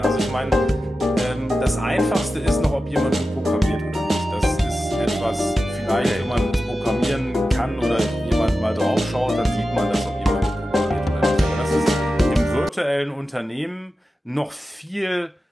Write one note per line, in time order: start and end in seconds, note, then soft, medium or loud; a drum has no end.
0.00 0.13 G#1 loud
0.00 0.49 G#2 medium
0.00 1.64 G#3 medium
0.00 1.65 C4 medium
0.00 1.16 G4 medium
0.00 1.16 A#4 medium
0.00 closed hi-hat medium
0.04 0.16 A#3 medium
0.04 0.16 G4 medium
0.04 0.16 G#4 medium
0.04 0.16 C5 loud
0.19 0.62 G1 medium
0.19 snare medium
0.19 closed hi-hat medium
0.52 0.64 A#3 loud
0.52 0.64 G4 medium
0.52 0.64 G#4 medium
0.52 0.64 C5 loud
0.52 kick loud
0.52 snare soft
0.52 closed hi-hat medium
0.69 0.97 D2 medium
0.69 kick medium
0.69 closed hi-hat medium
1.00 1.16 C2 medium
1.00 1.13 A#3 medium
1.00 1.13 G4 medium
1.00 1.13 G#4 medium
1.00 1.13 D5 medium
1.00 snare soft
1.00 closed hi-hat medium
1.17 1.60 A#1 medium
1.17 1.49 D#4 medium
1.17 1.49 C5 medium
1.17 snare medium
1.17 closed hi-hat medium
1.50 1.62 A#3 medium
1.50 1.62 G4 medium
1.50 1.97 G4 medium
1.50 1.62 G#4 medium
1.50 1.62 D#5 medium
1.50 1.97 D#5 medium
1.50 closed hi-hat medium
1.66 2.08 A#1 medium
1.66 2.43 A#2 medium
1.66 3.58 G#3 medium
1.66 3.58 C4 medium
1.66 3.58 D#4 medium
1.66 3.58 A#4 medium
1.66 kick medium
1.66 closed hi-hat medium
1.98 2.10 A#3 medium
1.98 2.10 D#4 medium
1.98 2.10 G#4 medium
1.98 2.10 C5 medium
1.98 closed hi-hat medium
2.15 2.57 C2 medium
2.15 snare medium
2.15 closed hi-hat medium
2.46 2.59 A#3 medium
2.46 2.59 D#4 medium
2.46 2.59 G#4 medium
2.46 2.59 D5 medium
2.46 kick medium
2.46 closed hi-hat medium
2.64 2.92 D2 medium
2.64 kick loud
2.64 closed hi-hat medium
2.96 3.11 D#2 medium
2.96 3.08 A#3 medium
2.96 3.08 D#4 medium
2.96 3.08 G#4 medium
2.96 3.08 C5 medium
2.96 snare soft
2.96 closed hi-hat medium
3.12 3.55 F2 medium
3.12 snare loud
3.12 closed hi-hat medium
3.44 3.57 A#3 medium
3.44 3.56 D#4 medium
3.44 3.57 G#4 medium
3.44 3.57 D5 loud
3.44 closed hi-hat medium
3.62 4.03 D#2 medium
3.62 4.39 D#3 medium
3.62 5.53 F3 medium
3.62 5.53 D4 medium
3.62 5.53 D#4 medium
3.62 3.70 F#4 medium
3.62 kick loud
3.62 closed hi-hat medium
3.69 5.56 G4 medium
3.94 4.06 G3 medium
3.94 4.06 D#4 medium
3.94 4.06 F4 medium
3.94 4.06 D5 medium
3.94 4.45 A#5 medium
3.94 closed hi-hat medium
4.10 4.38 F2 medium
4.10 snare medium
4.10 closed hi-hat medium
4.42 4.57 D2 medium
4.42 4.55 G3 medium
4.42 4.55 D#4 medium
4.42 4.55 F4 medium
4.42 4.55 C5 medium
4.42 4.48 G5 medium
4.42 kick loud
4.42 snare soft
4.42 closed hi-hat medium
4.59 4.86 D#2 medium
4.59 5.07 F5 loud
4.59 kick loud
4.59 closed hi-hat medium
4.90 5.06 C2 medium
4.90 5.03 G3 medium
4.90 5.03 D#4 medium
4.90 5.03 F4 medium
4.90 5.03 D5 medium
4.90 snare soft
4.90 closed hi-hat medium
5.07 5.50 F#1 medium
5.07 5.58 F5 medium
5.07 snare medium
5.07 closed hi-hat medium
5.38 5.51 G3 medium
5.38 5.51 D#4 medium
5.38 5.51 F4 medium
5.38 5.51 D5 medium
5.38 closed hi-hat medium
5.56 5.98 G1 medium
5.56 6.33 G2 medium
5.56 7.48 G3 medium
5.56 7.48 B3 medium
5.56 7.48 F4 medium
5.56 7.48 G#4 medium
5.56 6.07 D5 medium
5.56 kick medium
5.56 closed hi-hat medium
5.88 6.00 G#3 medium
5.88 6.00 F4 medium
5.88 6.00 G4 medium
5.88 6.00 B4 medium
5.88 closed hi-hat medium
6.04 6.47 F1 medium
6.04 6.53 B4 medium
6.04 snare loud
6.04 closed hi-hat medium
6.36 6.48 G#3 medium
6.36 6.48 F4 medium
6.36 6.48 G4 medium
6.36 6.48 B4 medium
6.36 kick medium
6.36 closed hi-hat medium
6.54 6.81 G#1 medium
6.54 7.30 B4 medium
6.54 kick loud
6.54 closed hi-hat medium
6.85 7.00 C2 medium
6.85 6.97 G#3 medium
6.85 6.98 F4 medium
6.85 6.97 G4 medium
6.85 6.97 B4 medium
6.85 snare soft
6.85 closed hi-hat medium
7.03 7.44 B1 loud
7.03 snare medium
7.03 closed hi-hat medium
7.34 7.46 G#3 medium
7.34 7.46 F4 medium
7.34 7.46 G4 medium
7.34 7.46 B4 medium
7.34 closed hi-hat medium
7.51 7.92 C2 loud
7.51 8.28 C3 medium
7.51 9.41 F3 medium
7.51 9.41 C4 medium
7.51 9.41 D#4 medium
7.51 9.41 A#4 medium
7.51 kick loud
7.51 closed hi-hat medium
7.82 7.94 A#3 medium
7.82 7.94 D#4 medium
7.82 7.94 F4 medium
7.82 7.94 D5 medium
7.82 8.31 D#5 medium
7.82 closed hi-hat medium
7.99 8.26 D2 medium
7.99 snare medium
7.99 closed hi-hat medium
8.31 8.46 D#2 loud
8.31 8.43 A#3 medium
8.31 8.43 D#4 medium
8.31 8.43 F4 medium
8.31 8.43 D5 medium
8.31 8.79 D5 medium
8.31 kick medium
8.31 snare soft
8.31 closed hi-hat medium
8.48 8.75 F2 medium
8.48 kick loud
8.48 closed hi-hat medium
8.80 8.94 G2 medium
8.80 8.92 A#3 medium
8.80 8.92 D#4 medium
8.80 8.92 F4 medium
8.80 9.30 C5 medium
8.80 8.92 C5 medium
8.80 snare soft
8.80 closed hi-hat medium
8.97 9.38 A1 medium
8.97 snare loud
8.97 closed hi-hat medium
9.28 9.40 A#3 medium
9.28 9.40 D#4 medium
9.28 9.40 F4 medium
9.28 9.40 D5 medium
9.28 11.19 F5 medium
9.28 closed hi-hat medium
9.45 9.86 A#1 loud
9.45 10.22 A#2 medium
9.45 11.36 G#3 medium
9.45 9.53 C#4 soft
9.45 11.35 G4 medium
9.45 11.23 C5 medium
9.45 kick loud
9.45 closed hi-hat medium
9.52 11.38 D4 medium
9.76 9.89 G#3 medium
9.76 9.88 D4 medium
9.76 9.88 G4 medium
9.76 9.88 C5 medium
9.76 closed hi-hat medium
9.93 10.35 C2 medium
9.93 snare medium
9.93 closed hi-hat medium
10.26 10.37 G#3 medium
10.26 10.37 D4 medium
10.26 10.38 G4 medium
10.26 10.38 A#4 loud
10.26 10.34 A#5 medium
10.26 10.41 C6 medium
10.26 kick loud
10.26 snare soft
10.26 closed hi-hat medium
10.36 10.43 G5 medium
10.42 10.69 G#1 medium
10.42 10.80 F5 medium
10.42 10.72 G#5 medium
10.42 kick medium
10.42 snare soft
10.73 10.88 F1 medium
10.73 10.85 G#3 medium
10.73 10.85 D4 medium
10.73 10.86 G4 medium
10.73 10.85 C5 medium
10.73 10.89 G5 medium
10.73 snare medium
10.83 10.91 D#5 medium
10.90 11.32 D2 medium
10.90 11.36 G3 medium
10.90 11.36 C4 medium
10.90 11.35 D4 medium
10.90 11.36 G4 medium
10.90 11.21 D5 medium
10.90 11.20 F5 medium
10.90 mid tom medium
11.07 floor tom medium
11.22 11.34 G#3 medium
11.22 11.34 D4 medium
11.22 11.34 G4 medium
11.22 11.34 C5 loud
11.22 11.39 C5 medium
11.22 11.38 F5 medium
11.22 snare medium
11.38 11.80 D#2 loud
11.38 12.16 D#3 medium
11.38 12.69 G3 medium
11.38 12.19 A#3 medium
11.38 12.69 A#3 medium
11.38 12.31 D4 medium
11.38 12.69 D4 medium
11.38 12.32 G4 medium
11.38 12.69 G4 medium
11.38 12.19 A#4 medium
11.38 kick loud
11.38 crash loud
11.38 tambourine medium
11.70 11.82 G3 medium
11.70 11.82 A#3 medium
11.70 11.82 D4 medium
11.70 11.82 D#4 medium
11.70 11.82 A#4 medium
11.70 closed hi-hat medium
11.70 tambourine medium
11.87 12.29 D2 medium
11.87 snare loud
11.87 clap loud
11.87 closed hi-hat medium
11.87 tambourine loud
12.18 12.31 G3 medium
12.18 12.31 A#3 medium
12.18 12.35 C4 medium
12.18 12.31 D4 medium
12.18 12.31 D#4 medium
12.18 12.31 F4 medium
12.18 12.35 C5 medium
12.18 kick loud
12.18 snare soft
12.18 closed hi-hat medium
12.18 tambourine soft
12.35 12.63 D#2 medium
12.35 12.69 D4 medium
12.35 12.69 G4 medium
12.35 12.69 A#4 medium
12.35 12.69 D5 loud
12.35 kick medium
12.35 closed hi-hat medium
12.35 tambourine medium